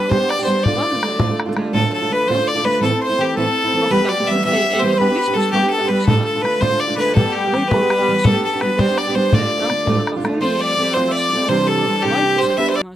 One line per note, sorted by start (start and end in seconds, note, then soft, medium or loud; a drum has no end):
0.00 0.10 D4 medium
0.00 0.11 G4 medium
0.00 0.11 B4 medium
0.09 0.20 G3 medium
0.09 0.20 B3 medium
0.09 0.20 D4 medium
0.09 0.18 G4 medium
0.09 0.30 C5 medium
0.09 0.28 C5 medium
0.09 bodhran medium
0.19 0.40 B3 soft
0.19 0.38 G4 soft
0.29 0.43 D5 loud
0.29 0.48 D5 medium
0.29 bodhran medium
0.39 0.47 B3 soft
0.39 0.47 D4 medium
0.39 0.47 G4 medium
0.44 0.65 G3 medium
0.44 0.65 C5 medium
0.44 0.66 C5 medium
0.48 0.65 B3 medium
0.48 0.66 D4 medium
0.48 0.66 G4 medium
0.64 0.75 D2 medium
0.64 0.75 A2 medium
0.64 0.75 D3 medium
0.64 0.75 A3 medium
0.64 0.74 D4 medium
0.64 0.74 F4 medium
0.64 1.38 D5 medium
0.64 1.36 D5 medium
0.64 bodhran medium
0.75 0.94 D3 soft
0.75 0.94 A3 soft
0.75 0.92 D4 soft
0.75 0.91 F4 medium
0.92 1.00 D3 soft
0.92 1.01 A3 soft
0.92 1.02 D4 soft
0.92 1.01 F4 medium
1.01 1.18 D3 medium
1.01 1.18 A3 medium
1.01 1.19 D4 medium
1.01 1.19 F4 medium
1.01 bodhran medium
1.18 1.29 D2 medium
1.18 1.29 A2 medium
1.18 1.29 D3 medium
1.18 1.29 A3 medium
1.18 1.29 D4 medium
1.18 1.27 F4 medium
1.18 bodhran medium
1.29 1.47 D3 soft
1.29 1.47 A3 medium
1.29 1.46 D4 medium
1.29 1.44 F4 medium
1.40 bodhran medium
1.45 1.54 D3 soft
1.45 1.55 A3 medium
1.45 1.56 D4 medium
1.45 1.55 F4 medium
1.55 1.72 D3 medium
1.55 1.73 A3 medium
1.55 1.73 D4 medium
1.55 1.74 F4 medium
1.55 bodhran medium
1.73 1.83 D2 medium
1.73 1.83 A2 medium
1.73 1.83 D3 medium
1.73 1.83 A3 medium
1.73 1.82 D4 medium
1.73 1.81 F4 medium
1.73 1.91 A4 medium
1.73 1.93 A4 medium
1.82 2.02 D3 soft
1.82 2.01 A3 soft
1.82 2.01 D4 soft
1.82 1.99 F4 soft
1.92 2.13 A4 medium
1.92 2.12 A4 medium
2.01 2.08 D3 soft
2.01 2.09 A3 soft
2.01 2.10 D4 medium
2.01 2.10 F4 medium
2.09 2.27 D3 medium
2.09 2.28 A3 medium
2.09 2.28 D4 medium
2.09 2.29 F4 medium
2.09 2.29 B4 medium
2.13 2.30 B4 medium
2.28 2.38 D2 medium
2.28 2.38 A2 medium
2.28 2.38 D3 medium
2.28 2.38 A3 medium
2.28 2.36 D4 medium
2.28 2.36 F4 medium
2.28 2.49 C5 loud
2.28 2.48 C5 medium
2.38 2.56 D3 soft
2.38 2.55 A3 soft
2.38 2.55 D4 medium
2.38 2.54 F4 medium
2.47 2.66 D5 loud
2.47 2.66 D5 medium
2.55 2.62 D3 soft
2.55 2.64 A3 medium
2.55 2.65 D4 medium
2.55 2.64 F4 medium
2.64 2.81 D3 medium
2.64 2.81 A3 medium
2.64 2.82 D4 medium
2.64 2.82 F4 medium
2.64 2.82 B4 loud
2.64 2.83 B4 medium
2.80 2.91 A2 medium
2.80 2.91 E3 medium
2.80 2.90 A3 medium
2.80 2.91 C4 medium
2.80 2.89 E4 medium
2.80 3.00 A4 medium
2.90 3.09 A3 soft
2.90 3.11 C4 soft
2.90 3.08 E4 medium
3.01 3.19 C5 medium
3.01 3.22 C5 loud
3.09 3.19 A3 soft
3.09 3.18 C4 soft
3.09 3.18 E4 medium
3.18 3.36 E3 medium
3.18 3.37 A3 medium
3.18 3.36 C4 medium
3.18 3.37 E4 medium
3.18 3.35 G4 medium
3.18 3.37 G4 medium
3.36 3.46 A2 medium
3.36 3.46 E3 medium
3.36 3.47 A3 medium
3.36 3.46 C4 medium
3.36 3.44 E4 medium
3.36 3.92 A4 medium
3.36 3.92 A4 loud
3.46 3.64 A3 medium
3.46 3.66 C4 soft
3.46 3.63 E4 soft
3.64 3.74 A3 soft
3.64 3.74 C4 soft
3.64 3.73 E4 medium
3.74 3.89 E3 medium
3.74 3.91 A3 medium
3.74 3.90 C4 medium
3.74 3.92 E4 medium
3.90 4.00 E3 medium
3.90 4.00 G3 medium
3.90 4.01 B3 medium
3.90 4.00 G4 medium
3.90 4.10 B4 medium
3.90 4.11 B4 medium
4.01 4.20 G3 soft
4.01 4.20 B3 soft
4.01 4.19 G4 medium
4.09 4.28 D5 medium
4.09 4.29 D5 medium
4.20 4.29 G3 soft
4.20 4.29 B3 medium
4.20 4.28 G4 medium
4.27 4.44 E3 soft
4.27 4.45 G3 medium
4.27 4.43 E5 medium
4.27 4.44 E5 medium
4.31 4.46 B3 medium
4.31 4.46 G4 medium
4.44 4.54 E3 medium
4.44 4.55 G3 medium
4.44 4.56 B3 medium
4.44 4.54 G4 medium
4.44 4.81 E5 loud
4.44 4.83 E5 medium
4.55 4.75 G3 soft
4.55 4.74 B3 soft
4.55 4.72 G4 medium
4.73 4.83 G3 soft
4.73 4.83 B3 medium
4.73 4.82 G4 medium
4.79 4.99 E3 medium
4.79 4.99 C5 loud
4.79 4.98 C5 medium
4.84 4.98 G3 medium
4.84 4.99 B3 medium
4.84 5.00 G4 medium
4.97 5.09 G3 medium
4.97 5.09 B3 medium
4.97 5.09 D4 medium
4.97 5.08 G4 medium
4.97 5.35 B4 loud
4.97 5.37 B4 medium
5.10 5.29 B3 soft
5.10 5.28 D4 soft
5.10 5.26 G4 soft
5.27 5.34 B3 soft
5.27 5.36 D4 soft
5.27 5.36 G4 medium
5.33 5.51 G3 medium
5.33 5.52 B3 soft
5.33 5.53 D4 soft
5.33 5.51 A4 medium
5.33 5.54 A4 medium
5.38 5.54 G4 medium
5.51 5.63 G3 medium
5.51 5.63 B3 medium
5.51 5.63 D4 medium
5.51 5.69 G4 loud
5.51 5.72 G4 medium
5.56 5.62 G4 medium
5.63 5.83 B3 soft
5.63 5.82 D4 soft
5.63 5.80 G4 medium
5.70 5.90 A4 medium
5.70 5.86 A4 medium
5.81 5.89 B3 medium
5.81 5.91 D4 medium
5.81 5.90 G4 medium
5.86 6.07 G3 medium
5.86 6.05 B4 medium
5.86 5.90 C5 soft
5.90 6.08 B3 medium
5.90 6.08 D4 medium
5.90 6.09 G4 medium
5.90 6.09 B4 medium
6.05 6.18 D2 medium
6.05 6.17 A2 medium
6.05 6.18 D3 medium
6.05 6.24 A4 medium
6.05 6.23 A4 medium
6.05 bodhran medium
6.10 6.17 A3 medium
6.10 6.16 D4 medium
6.10 6.15 F4 medium
6.16 6.36 D3 soft
6.16 6.35 A3 soft
6.16 6.34 D4 soft
6.16 6.34 F4 soft
6.25 6.43 A4 medium
6.25 6.42 A4 medium
6.35 6.42 D3 soft
6.35 6.43 A3 soft
6.35 6.44 D4 medium
6.35 6.44 F4 soft
6.42 6.60 D3 soft
6.42 6.60 A3 medium
6.42 6.60 D4 medium
6.42 6.62 B4 medium
6.42 bodhran medium
6.46 6.60 F4 medium
6.60 6.70 D2 medium
6.60 6.71 A2 medium
6.60 6.71 D3 medium
6.60 6.71 A3 medium
6.60 6.70 D4 medium
6.60 6.69 F4 medium
6.60 6.81 C5 loud
6.60 6.80 C5 medium
6.60 bodhran medium
6.70 6.89 D3 soft
6.70 6.88 A3 soft
6.70 6.88 D4 soft
6.70 6.86 F4 medium
6.80 6.97 D5 medium
6.80 6.99 D5 medium
6.87 6.95 D3 soft
6.87 6.96 A3 soft
6.87 6.97 D4 medium
6.87 6.97 F4 medium
6.95 7.15 D3 medium
6.95 7.15 A3 medium
6.95 7.16 D4 medium
6.95 7.13 B4 medium
6.95 7.14 B4 loud
6.99 7.16 F4 medium
7.15 7.25 E3 medium
7.15 7.25 G3 medium
7.15 7.25 B3 medium
7.15 7.23 G4 medium
7.15 7.35 A4 medium
7.15 7.34 A4 medium
7.15 bodhran loud
7.25 7.45 G3 soft
7.25 7.44 B3 medium
7.25 7.43 G4 medium
7.32 7.70 G4 medium
7.32 7.67 G4 medium
7.44 7.52 G3 soft
7.44 7.53 B3 soft
7.44 7.53 G4 medium
7.52 7.69 E3 medium
7.52 7.70 G3 soft
7.52 7.71 B3 soft
7.52 7.72 G4 medium
7.52 bodhran medium
7.68 7.80 E3 medium
7.68 7.80 G3 medium
7.68 8.26 B4 loud
7.68 8.26 B4 medium
7.68 bodhran medium
7.72 7.81 B3 medium
7.72 7.80 G4 medium
7.81 8.00 G3 soft
7.81 8.00 B3 soft
7.81 7.98 G4 soft
7.90 bodhran medium
7.99 8.08 G3 soft
7.99 8.08 B3 medium
7.99 8.07 G4 medium
8.08 8.25 E3 medium
8.08 8.24 G3 medium
8.08 8.25 B3 medium
8.08 8.26 G4 medium
8.24 8.34 G3 medium
8.24 8.35 B3 medium
8.24 8.34 D4 medium
8.24 8.33 G4 medium
8.24 8.62 A4 medium
8.24 8.43 A4 loud
8.24 bodhran medium
8.34 8.54 B3 soft
8.34 8.53 D4 medium
8.34 8.52 G4 medium
8.45 8.62 A4 medium
8.53 8.62 B3 soft
8.53 8.62 D4 soft
8.53 8.61 G4 medium
8.60 8.77 G3 soft
8.60 8.77 B3 medium
8.60 8.81 B4 medium
8.60 8.79 B4 medium
8.60 bodhran medium
8.64 8.79 D4 medium
8.64 8.79 G4 medium
8.77 8.88 G3 medium
8.77 8.88 B3 medium
8.77 8.89 D4 medium
8.77 8.87 G4 medium
8.77 8.96 C5 medium
8.77 8.99 C5 loud
8.77 bodhran medium
8.88 9.08 B3 soft
8.88 9.08 D4 soft
8.88 9.06 G4 soft
8.97 9.14 D5 medium
8.97 9.17 D5 medium
8.97 bodhran medium
9.07 9.15 B3 medium
9.07 9.15 D4 medium
9.07 9.16 G4 medium
9.14 9.32 G3 medium
9.14 9.32 B3 medium
9.14 9.32 D4 medium
9.14 9.33 G4 medium
9.14 9.36 C5 medium
9.14 9.33 C5 medium
9.31 9.42 D2 medium
9.31 9.42 A2 medium
9.31 9.42 D3 medium
9.31 9.41 A3 medium
9.31 9.40 D4 medium
9.31 9.40 F4 medium
9.31 10.03 D5 medium
9.31 10.07 D5 medium
9.31 bodhran medium
9.41 9.61 D3 soft
9.41 9.61 A3 soft
9.41 9.59 D4 soft
9.41 9.59 F4 medium
9.60 9.69 D3 soft
9.60 9.69 A3 soft
9.60 9.69 D4 medium
9.60 9.69 F4 soft
9.70 9.87 D3 medium
9.70 9.87 A3 medium
9.70 9.88 D4 medium
9.70 9.88 F4 medium
9.70 bodhran medium
9.87 9.97 D2 medium
9.87 9.97 A2 medium
9.87 9.97 D3 medium
9.87 9.97 A3 medium
9.87 9.96 D4 medium
9.87 9.94 F4 medium
9.87 bodhran medium
9.96 10.16 A3 soft
9.96 10.16 D4 medium
9.96 10.15 F4 medium
10.00 10.17 D3 soft
10.07 bodhran medium
10.16 10.21 D3 medium
10.16 10.23 A3 medium
10.16 10.24 D4 medium
10.16 10.25 F4 medium
10.22 10.40 D3 medium
10.22 10.41 A3 medium
10.22 10.42 D4 medium
10.22 10.41 F4 medium
10.22 bodhran medium
10.40 10.76 F3 medium
10.40 10.78 A3 medium
10.40 10.77 C4 medium
10.40 10.79 F4 medium
10.40 10.62 C5 medium
10.40 10.61 C5 medium
10.60 10.95 D5 loud
10.60 10.97 D5 medium
10.77 10.95 F3 medium
10.77 10.95 A3 soft
10.77 10.96 C4 soft
10.77 10.95 F4 medium
10.93 11.33 A3 medium
10.93 11.32 F4 medium
10.93 11.14 C5 loud
10.93 11.08 C5 medium
10.98 11.34 F3 medium
10.98 11.33 C4 medium
11.09 11.50 D5 loud
11.09 11.15 E5 medium
11.16 11.48 D5 medium
11.33 11.50 A3 medium
11.33 11.49 C4 soft
11.33 11.50 F4 medium
11.48 11.86 C3 medium
11.48 11.84 E3 medium
11.48 11.87 G3 medium
11.48 11.87 D4 medium
11.48 11.89 G4 medium
11.48 11.69 C5 loud
11.48 11.68 C5 medium
11.67 12.04 A4 loud
11.67 11.96 A4 medium
11.86 12.04 E3 soft
11.86 12.04 G3 medium
11.86 12.03 D4 medium
11.86 12.03 G4 medium
11.99 12.40 G4 loud
11.99 12.05 A4 medium
12.04 12.42 C3 medium
12.04 12.41 E3 medium
12.04 12.43 G3 medium
12.04 12.41 D4 medium
12.04 12.41 G4 medium
12.04 12.42 G4 medium
12.39 12.58 G4 medium
12.39 12.58 C5 medium
12.39 12.59 C5 medium
12.43 12.59 G3 soft
12.43 12.58 D4 medium
12.57 12.82 B3 medium
12.57 12.82 D4 medium
12.57 12.82 G4 medium
12.57 12.82 B4 medium
12.57 12.69 E5 loud
12.57 12.78 E5 medium
12.70 12.77 C5 medium
12.76 12.82 D5 loud
12.76 12.82 D5 medium